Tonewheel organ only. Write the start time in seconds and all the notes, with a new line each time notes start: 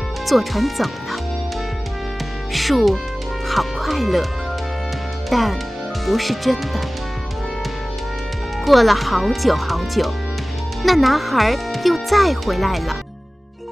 Already playing: A#3 D4 F4 A4
0.11 A#3 D4
0.18 F4 A#4
1.82 A#3 D4
1.89 F4 A4
2.85 C4 D4
2.91 F#4 C5
4.21 C4 D4
4.28 F#4 A4
5.57 C4 D4
5.64 A4 F#5
7.27 C4 D4
7.33 F#4 A4
8.30 A#3 D4
8.36 F4 A#4
9.67 A#3 D4
9.73 F4 A4
11.03 A#3 D4
11.09 F4 A#4
12.73 A#3 D4
12.79 F4 A4